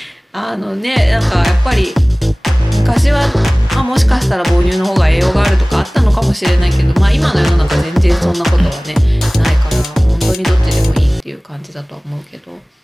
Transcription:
0.96 1.28 A1 medium
0.96 kick loud
0.96 closed hi-hat medium
1.21 snare soft
1.21 closed hi-hat medium
1.34 1.43 A1 medium
1.46 kick loud
1.46 snare loud
1.46 clap loud
1.46 closed hi-hat medium
1.71 1.81 B1 medium
1.71 closed hi-hat medium
1.84 closed hi-hat soft
1.96 2.15 A1 medium
1.96 kick loud
1.96 closed hi-hat medium
2.10 closed hi-hat soft
2.21 2.31 A1 medium
2.21 closed hi-hat medium
2.46 kick loud
2.46 snare loud
2.46 clap loud
2.46 closed hi-hat medium
2.60 2.91 A1 medium
2.72 closed hi-hat medium
2.96 3.28 A1 medium
2.96 kick loud
2.96 open hi-hat medium
3.21 snare medium
3.21 closed hi-hat medium
3.35 3.66 A1 loud
3.35 snare medium
3.46 kick loud
3.46 snare loud
3.46 clap loud
3.46 closed hi-hat medium
3.71 3.81 A1 medium
3.71 clap medium
3.71 closed hi-hat medium
3.96 4.15 A2 medium
3.96 kick loud
3.96 closed hi-hat medium
4.09 snare soft
4.21 4.31 C2 medium
4.21 closed hi-hat medium
4.46 kick loud
4.46 snare loud
4.46 clap loud
4.46 closed hi-hat medium
4.60 4.68 C2 medium
4.71 closed hi-hat medium
4.84 closed hi-hat soft
4.96 5.28 C2 medium
4.96 kick loud
4.96 closed hi-hat medium
5.21 snare medium
5.21 closed hi-hat medium
5.35 5.43 C2 medium
5.46 kick loud
5.46 snare loud
5.46 clap loud
5.46 closed hi-hat medium
5.71 5.81 D2 medium
5.71 closed hi-hat medium
5.85 closed hi-hat soft
5.96 6.15 C2 medium
5.96 kick loud
5.96 closed hi-hat medium
6.10 closed hi-hat soft
6.21 6.31 C2 medium
6.21 closed hi-hat medium
6.46 kick loud
6.46 snare loud
6.46 clap loud
6.46 closed hi-hat medium
6.59 6.91 C2 medium
6.71 closed hi-hat medium
6.96 7.28 D2 medium
6.96 kick loud
6.96 open hi-hat medium
7.21 snare soft
7.21 closed hi-hat medium
7.35 7.66 D2 loud
7.35 snare soft
7.45 kick loud
7.45 snare loud
7.45 clap loud
7.45 closed hi-hat medium
7.71 7.81 D2 medium
7.71 snare loud
7.71 clap medium
7.71 closed hi-hat medium
7.96 8.15 D1 medium
7.96 kick loud
7.96 closed hi-hat medium
8.09 snare loud
8.09 closed hi-hat medium
8.21 8.31 F2 medium
8.34 closed hi-hat medium
8.46 kick loud
8.46 snare loud
8.46 clap loud
8.46 closed hi-hat medium
8.60 8.68 F2 medium
8.72 closed hi-hat medium
8.84 closed hi-hat soft
8.96 9.28 A1 loud
8.96 kick loud
8.96 closed hi-hat soft
8.96 closed hi-hat medium
9.21 snare soft
9.21 closed hi-hat medium
9.21 open hi-hat medium
9.34 9.43 A1 medium
9.34 closed hi-hat medium
9.46 kick loud
9.46 snare loud
9.46 clap loud
9.46 closed hi-hat soft
9.46 closed hi-hat medium
9.71 9.81 B1 medium
9.71 closed hi-hat medium
9.71 open hi-hat medium
9.84 closed hi-hat soft
9.84 closed hi-hat medium
9.96 10.15 A1 medium
9.96 kick loud
9.96 closed hi-hat soft
9.96 closed hi-hat medium
10.09 closed hi-hat soft
10.20 10.31 A1 medium
10.20 closed hi-hat medium
10.20 open hi-hat loud
10.34 closed hi-hat medium
10.46 kick loud
10.46 snare loud
10.46 clap loud
10.46 closed hi-hat soft
10.46 closed hi-hat medium
10.60 10.91 A1 medium
10.71 closed hi-hat medium
10.71 open hi-hat medium
10.84 closed hi-hat medium
10.96 11.20 A1 medium
10.96 kick loud
10.96 closed hi-hat soft
10.96 open hi-hat medium

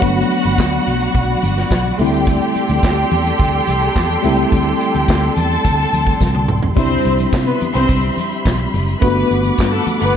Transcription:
0.00 0.22 G1 loud
0.00 1.94 F#3 medium
0.00 1.95 A3 medium
0.00 1.95 B3 medium
0.00 1.96 D4 medium
0.00 1.94 F#4 medium
0.00 1.96 F#4 medium
0.00 6.73 D5 medium
0.00 1.95 F#5 medium
0.00 1.95 B5 loud
0.00 kick loud
0.00 closed hi-hat medium
0.00 muted conga soft
0.31 closed hi-hat medium
0.31 muted conga soft
0.44 0.54 G1 loud
0.44 closed hi-hat soft
0.44 high conga soft
0.58 0.78 D2 medium
0.58 kick loud
0.58 snare loud
0.58 clap medium
0.58 tambourine loud
0.73 closed hi-hat soft
0.87 1.07 B1 medium
0.87 closed hi-hat medium
0.87 high conga medium
1.01 closed hi-hat soft
1.15 1.34 B1 medium
1.15 kick loud
1.15 closed hi-hat medium
1.15 low conga medium
1.43 1.63 G1 medium
1.43 closed hi-hat medium
1.43 muted conga soft
1.43 high conga medium
1.57 snare soft
1.57 closed hi-hat soft
1.71 1.90 B1 loud
1.71 kick medium
1.71 snare medium
1.71 clap medium
1.71 tambourine loud
1.71 muted conga soft
1.71 high conga medium
1.98 2.38 D2 medium
1.98 4.20 G3 medium
1.98 4.20 A3 medium
1.98 4.21 C4 medium
1.98 4.21 E4 medium
1.98 5.32 G4 medium
1.98 6.73 A4 medium
1.98 5.32 G5 medium
1.98 6.73 G5 medium
1.98 6.73 C6 medium
1.98 open hi-hat medium
1.98 low conga medium
2.13 closed hi-hat soft
2.27 kick loud
2.27 closed hi-hat medium
2.41 closed hi-hat soft
2.55 closed hi-hat medium
2.55 muted conga soft
2.69 2.79 D2 loud
2.69 closed hi-hat soft
2.69 high conga soft
2.83 3.03 D2 medium
2.83 kick loud
2.83 snare loud
2.83 clap medium
2.83 tambourine loud
3.11 3.31 E2 medium
3.11 closed hi-hat medium
3.11 muted conga soft
3.11 high conga medium
3.26 closed hi-hat soft
3.39 3.59 D2 medium
3.39 kick loud
3.39 closed hi-hat medium
3.39 muted conga soft
3.39 low conga medium
3.68 3.88 C2 medium
3.68 closed hi-hat medium
3.68 high conga medium
3.82 closed hi-hat soft
3.96 4.16 E2 medium
3.96 kick loud
3.96 snare medium
3.96 clap medium
3.96 tambourine loud
3.96 muted conga soft
3.96 high conga medium
4.23 4.44 C#2 medium
4.23 6.44 G3 medium
4.23 6.45 A3 medium
4.23 6.45 C4 medium
4.23 6.46 E4 medium
4.23 open hi-hat medium
4.23 low conga medium
4.38 closed hi-hat soft
4.52 4.72 D2 loud
4.52 kick loud
4.52 closed hi-hat medium
4.52 muted conga soft
4.81 closed hi-hat medium
4.94 5.04 D2 medium
4.94 closed hi-hat soft
4.94 high conga soft
5.08 5.28 D2 medium
5.08 kick loud
5.08 snare loud
5.08 clap medium
5.08 tambourine medium
5.08 muted conga soft
5.23 closed hi-hat soft
5.36 5.56 E2 loud
5.36 6.46 A4 medium
5.36 6.47 A5 medium
5.36 closed hi-hat medium
5.36 high conga medium
5.52 closed hi-hat soft
5.65 5.84 D2 medium
5.65 kick loud
5.65 closed hi-hat medium
5.65 muted conga soft
5.65 low conga medium
5.79 closed hi-hat soft
5.93 6.12 D2 medium
5.93 closed hi-hat medium
5.93 high conga medium
6.07 kick medium
6.07 closed hi-hat soft
6.21 6.50 C2 medium
6.21 kick loud
6.21 snare soft
6.21 tambourine loud
6.21 muted conga soft
6.21 high conga medium
6.35 high tom medium
6.48 6.69 B1 medium
6.48 mid tom medium
6.48 low conga medium
6.62 floor tom medium
6.76 6.96 C2 medium
6.76 8.97 G3 medium
6.76 10.17 G3 medium
6.76 8.98 C4 medium
6.76 7.30 C4 medium
6.76 8.98 D4 medium
6.76 8.99 E4 medium
6.76 7.29 C5 loud
6.76 9.00 E5 medium
6.76 10.17 B5 medium
6.76 9.00 C6 medium
6.76 kick loud
6.76 closed hi-hat medium
7.05 7.25 C2 medium
7.05 closed hi-hat medium
7.18 closed hi-hat soft
7.18 high conga soft
7.33 7.53 C3 medium
7.33 kick loud
7.33 snare loud
7.33 clap medium
7.33 tambourine loud
7.33 muted conga soft
7.46 7.58 B3 medium
7.46 7.58 B4 medium
7.61 closed hi-hat medium
7.61 muted conga soft
7.61 high conga medium
7.74 7.85 C2 loud
7.74 8.14 C4 medium
7.74 8.14 C5 loud
7.74 closed hi-hat soft
7.89 8.09 C2 medium
7.89 kick loud
7.89 closed hi-hat medium
7.89 low conga medium
8.03 closed hi-hat soft
8.17 closed hi-hat medium
8.17 muted conga soft
8.17 high conga medium
8.32 closed hi-hat soft
8.45 8.65 B1 loud
8.45 kick medium
8.45 snare loud
8.45 clap medium
8.45 tambourine loud
8.45 high conga medium
8.74 8.93 F#1 loud
8.74 open hi-hat medium
8.74 muted conga soft
8.74 low conga medium
8.89 closed hi-hat soft
8.99 9.22 G1 loud
8.99 10.17 A3 medium
8.99 9.54 B3 medium
8.99 10.17 B3 medium
8.99 10.17 D4 medium
8.99 9.54 B4 loud
8.99 10.17 F#5 medium
8.99 10.17 D6 medium
8.99 kick loud
8.99 closed hi-hat medium
9.04 10.17 F#4 medium
9.31 9.50 G1 loud
9.31 closed hi-hat medium
9.31 muted conga soft
9.44 closed hi-hat soft
9.44 high conga soft
9.58 9.78 G2 loud
9.58 kick loud
9.58 snare loud
9.58 clap medium
9.58 tambourine loud
9.72 9.83 A3 medium
9.72 9.83 A4 medium
9.72 closed hi-hat soft
9.87 closed hi-hat medium
9.87 muted conga soft
9.87 high conga medium
10.00 10.11 G1 medium
10.00 10.17 B3 medium
10.00 10.17 B4 medium
10.00 closed hi-hat soft

